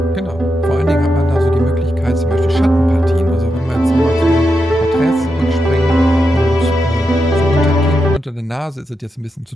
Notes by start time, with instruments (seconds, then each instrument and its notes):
Already playing: bass clarinet E2, felt piano B3
0.16 bass clarinet E2
0.40 felt piano B3
0.63 felt piano G4
0.87 felt piano D4
1.35 felt piano G4
1.59 felt piano B3
1.83 bass clarinet E2
2.07 felt piano B3
2.31 felt piano G4
2.55 felt piano C4
3.03 felt piano G4
3.27 felt piano B3
3.51 bass clarinet E2, string section A3 E4 A4
3.74 felt piano C4
3.99 felt piano A4
4.22 felt piano E4
4.70 felt piano A4
4.94 felt piano C4
5.18 bass clarinet E2, string section C3 E4 B4
5.41 felt piano B3
5.65 felt piano G4
5.90 felt piano C4
6.37 felt piano G4
6.61 felt piano B3
6.85 bass clarinet E2, string section D3 G3
7.08 felt piano B3
7.32 felt piano G4
7.56 felt piano D4
8.05 felt piano G4